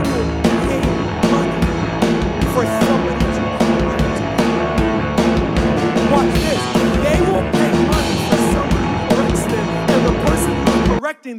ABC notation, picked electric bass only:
X:1
M:4/4
L:1/8
Q:1/4=153
K:Dlyd
V:1 name="Picked electric bass" clef=bass
A,,,2 A,,, A,,, A,,, E,,, A,,, A,,, | E,, A,,, A,,, E,,, A,,, A,, A,,, C,, | D,,2 D,, D,, D,, A,,, D,, D,, | A,, D,, D,, A,,, D,, D, D,, B,,, |
D,, B,, D,, D,, D, D,, D, ^D,, | [K:A] E,,, E,,, E,,, E,,, E,,, E,,, E,,, A,,, | A,,, A,,, A,,, A,,, C,,2 C,, =C,, |]